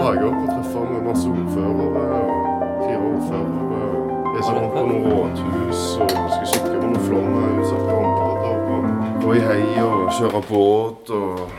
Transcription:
0.00 1.11 F2 medium
0.00 1.17 C3 soft
0.00 0.98 C4 soft
0.00 0.82 F4 soft
0.00 0.10 A4 soft
0.00 0.26 C5 soft
0.17 0.43 F5 soft
0.33 0.59 A5 medium
0.48 0.75 F5 soft
0.65 0.91 C5 soft
0.82 1.08 F4 soft
0.98 1.14 C4 soft
1.14 3.06 F2 soft
1.31 1.57 F3 soft
1.47 1.73 D4 soft
1.64 1.89 G4 soft
1.79 2.05 A#4 soft
1.96 2.22 D5 soft
2.12 2.38 G5 soft
2.29 2.55 A#5 medium
2.45 2.71 G5 soft
2.61 2.88 D5 soft
2.79 3.05 G4 soft
2.95 3.11 D4 soft
3.12 5.01 E2 medium
3.27 3.53 E3 soft
3.43 3.69 C4 soft
3.60 3.86 G4 soft
3.77 4.02 C5 soft
3.92 4.18 G4 soft
4.09 4.34 G5 medium
4.25 4.51 C6 medium
4.41 4.67 G5 medium
4.57 4.82 C5 soft
4.72 4.98 G4 soft
4.89 5.05 C4 soft
5.05 6.90 F2 medium
5.21 5.47 C3 soft
5.37 5.63 C4 medium
5.53 5.78 F4 soft
5.70 5.95 A4 medium
5.85 6.10 C5 soft
6.01 6.25 F5 medium
6.16 6.41 A5 medium
6.32 6.56 F5 medium
6.48 6.72 C5 medium
6.63 6.88 F4 medium
6.78 6.94 C4 soft
6.95 8.80 G2 medium
7.10 7.35 G3 soft
7.26 7.51 C4 medium
7.42 7.67 E4 medium
7.57 7.82 A#4 medium
7.72 7.98 C5 soft
7.88 8.13 E5 medium
8.04 8.29 A#5 medium
8.20 8.45 E5 medium
8.36 8.61 C5 medium
8.51 8.76 E4 medium
8.68 8.83 C4 soft
8.83 10.30 A2 medium
9.00 9.24 A3 soft
9.15 9.40 C4 soft
9.30 9.55 F4 soft
9.46 9.71 C5 medium
9.61 9.86 F4 soft
9.77 10.02 F5 medium
9.92 10.17 C6 medium
10.08 10.30 F5 medium
10.23 10.30 C5 soft

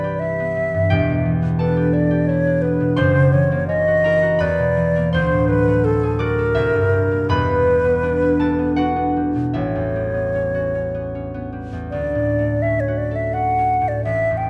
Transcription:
0.00 0.92 C2 medium
0.00 0.73 G2 soft
0.00 0.56 E3 soft
0.00 0.39 B3 soft
0.00 0.91 C4 soft
0.00 0.20 E4 soft
0.00 0.90 G4 soft
0.00 3.02 B4 medium
0.00 0.92 C5 medium
0.00 0.21 D5 medium
0.00 3.01 B5 medium
0.00 0.91 C6 loud
0.20 1.92 E4 medium
0.20 1.31 E5 medium
0.40 1.41 B3 soft
0.57 0.93 E3 soft
0.74 0.93 G2 soft
0.90 3.01 E1 medium
0.90 3.02 E2 medium
0.90 1.75 G4 medium
0.90 3.01 G5 loud
1.09 2.79 B2 medium
1.25 3.02 E3 soft
1.43 2.63 B3 medium
1.58 2.46 D4 medium
1.58 3.01 A4 medium
1.58 1.95 B4 medium
1.58 3.01 A5 medium
1.76 2.09 G4 medium
1.93 2.28 E4 medium
1.93 2.29 D5 medium
2.11 3.00 G4 medium
2.27 4.04 E4 medium
2.27 2.63 C#5 medium
2.47 3.01 D4 medium
2.62 3.01 B3 medium
2.62 2.99 B4 medium
2.80 3.01 B2 medium
2.96 4.43 F#1 medium
2.96 4.44 F#2 medium
2.96 3.34 C5 medium
2.96 4.44 C5 loud
2.96 4.43 C6 loud
3.15 4.44 C#3 medium
3.33 4.44 E3 medium
3.33 3.67 C#5 medium
3.52 4.95 A#3 medium
3.68 4.44 C#4 medium
3.68 4.42 D#5 loud
3.88 4.21 F#4 medium
4.04 5.16 E4 medium
4.04 5.16 A#4 medium
4.04 5.16 A#5 loud
4.22 4.43 F#4 medium
4.39 5.16 E2 medium
4.39 5.16 B4 medium
4.39 5.12 D5 medium
4.39 5.15 B5 loud
4.59 5.16 B2 medium
4.77 5.16 E3 medium
4.96 5.17 A#3 medium
5.13 6.59 D2 medium
5.13 5.50 C5 medium
5.13 7.35 C5 loud
5.13 7.34 C6 loud
5.33 6.60 A2 medium
5.48 7.34 F#3 medium
5.48 5.86 B4 medium
5.68 6.59 A3 medium
5.85 7.35 C4 medium
5.85 6.21 A4 medium
6.03 6.59 G#4 medium
6.19 7.34 F#4 medium
6.19 7.30 A#4 medium
6.19 6.59 D5 medium
6.19 6.58 D6 loud
6.39 6.59 A4 medium
6.55 7.34 C2 medium
6.55 8.21 E4 medium
6.55 9.52 E5 loud
6.75 7.34 G2 medium
6.93 7.65 G3 medium
7.11 7.34 A#3 medium
7.29 9.58 E1 medium
7.29 9.58 E2 medium
7.29 9.21 B4 loud
7.29 11.20 B4 loud
7.29 11.20 B5 loud
7.49 9.35 B2 medium
7.67 9.15 G3 medium
7.85 8.58 B3 medium
8.03 8.40 D4 medium
8.22 9.54 E4 medium
8.40 8.76 D4 soft
8.40 12.31 A4 medium
8.40 12.30 A5 loud
8.59 8.95 B3 medium
8.76 9.59 D4 medium
8.76 10.53 F#4 medium
8.76 10.10 F#5 loud
8.96 10.13 B3 soft
9.16 9.95 G3 soft
9.36 9.59 B2 soft
9.54 11.93 A1 medium
9.54 11.93 E4 medium
9.54 11.49 C#5 medium
9.54 11.93 E5 medium
9.75 11.71 E2 soft
9.96 11.51 G3 soft
10.14 10.93 B3 soft
10.35 10.74 C#4 soft
10.54 12.87 F#4 medium
10.75 11.14 C#4 soft
10.95 11.33 B3 soft
11.15 12.62 C#4 soft
11.34 11.94 B3 soft
11.52 11.93 G3 soft
11.72 11.94 E2 soft
11.91 14.09 D2 medium
11.91 12.64 D5 medium
12.15 13.80 A2 soft
12.39 14.49 A3 soft
12.62 13.57 C#4 soft
12.62 12.82 E5 medium
12.80 12.99 C#5 medium
12.88 13.32 F#4 soft
12.98 13.17 D5 medium
13.11 14.49 A4 soft
13.16 13.35 E5 medium
13.34 14.08 F#4 soft
13.34 13.90 F#5 medium
13.58 14.49 C#4 soft
13.81 14.08 A2 soft
13.88 14.04 D5 medium
14.04 14.49 A1 medium
14.04 14.39 E5 medium
14.30 14.49 E2 soft
14.37 14.49 G5 medium

